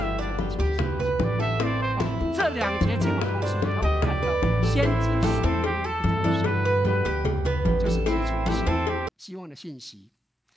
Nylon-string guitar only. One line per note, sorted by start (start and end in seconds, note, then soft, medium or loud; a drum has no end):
0.00 0.37 B2 medium
0.00 0.38 D3 medium
0.00 0.38 G3 medium
0.00 0.38 B3 medium
0.00 0.39 G4 medium
0.38 0.58 B2 medium
0.38 0.58 D3 medium
0.38 0.58 G3 medium
0.38 0.58 B3 medium
0.38 0.57 G4 medium
0.58 0.78 G3 soft
0.58 0.78 B3 soft
0.58 0.78 G4 medium
0.78 muted nylon-string guitar stroke medium
1.19 1.39 D3 soft
1.19 1.39 G3 medium
1.19 1.38 B3 soft
1.19 1.38 G4 medium
1.39 1.59 D3 medium
1.39 1.59 G3 soft
1.39 1.59 B3 medium
1.39 1.59 G4 medium
1.59 1.98 E3 medium
1.59 1.99 A3 medium
1.59 2.00 C4 medium
1.59 2.00 E4 medium
2.00 2.19 E3 medium
2.00 2.20 A3 medium
2.00 2.19 C4 medium
2.00 2.19 E4 medium
2.20 2.39 A3 soft
2.20 2.39 C4 soft
2.20 2.40 E4 soft
2.40 muted nylon-string guitar stroke medium
2.81 3.00 E3 soft
2.81 3.01 A3 soft
2.81 3.01 C4 soft
2.81 3.00 E4 medium
3.01 3.22 A3 medium
3.01 3.21 C4 medium
3.01 3.21 E4 medium
3.21 3.61 B2 medium
3.21 3.61 D3 medium
3.21 3.61 G3 medium
3.21 3.62 B3 medium
3.21 3.62 G4 medium
3.62 3.81 B2 medium
3.62 3.82 D3 medium
3.62 3.82 G3 medium
3.62 3.82 B3 medium
3.62 3.81 G4 medium
3.82 4.02 G3 soft
3.82 4.02 B3 soft
3.82 4.01 G4 medium
4.03 muted nylon-string guitar stroke medium
4.43 4.62 D3 soft
4.43 4.62 G3 soft
4.43 4.62 B3 soft
4.43 4.61 G4 soft
4.63 4.82 D3 medium
4.63 4.82 G3 medium
4.63 4.82 B3 medium
4.63 4.82 G4 medium
4.82 5.22 E3 medium
4.82 5.23 A3 medium
4.82 5.23 C4 medium
4.82 5.23 E4 medium
5.23 5.43 E3 medium
5.23 5.43 A3 medium
5.23 5.43 C4 medium
5.23 5.42 E4 medium
5.44 5.63 A3 soft
5.44 5.63 C4 soft
5.44 5.63 E4 medium
5.64 muted nylon-string guitar stroke medium
6.04 6.23 E3 soft
6.04 6.24 A3 soft
6.04 6.24 C4 medium
6.04 6.23 E4 soft
6.24 6.45 A3 medium
6.24 6.44 C4 medium
6.24 6.44 E4 medium
6.44 6.83 B2 medium
6.44 6.84 D3 medium
6.44 6.84 G3 medium
6.44 6.85 B3 medium
6.44 6.85 G4 medium
6.85 7.04 B2 medium
6.85 7.04 D3 medium
6.85 7.05 G3 medium
6.85 7.05 B3 medium
6.85 7.04 G4 medium
7.05 7.25 G3 soft
7.05 7.25 B3 soft
7.05 7.25 G4 soft
7.25 muted nylon-string guitar stroke medium
7.66 7.85 D3 soft
7.66 7.85 G3 medium
7.66 7.85 B3 medium
7.66 7.85 G4 medium
7.86 8.06 D3 medium
7.86 8.06 G3 medium
7.86 8.06 B3 medium
7.86 8.05 G4 medium
8.06 8.45 E3 medium
8.06 8.46 A3 medium
8.06 8.46 C4 medium
8.06 8.46 E4 medium
8.46 8.66 E3 medium
8.46 8.66 A3 medium
8.46 8.66 C4 medium
8.46 8.65 E4 medium
8.66 8.86 A3 soft
8.66 8.86 C4 soft
8.66 8.86 E4 medium
8.87 muted nylon-string guitar stroke medium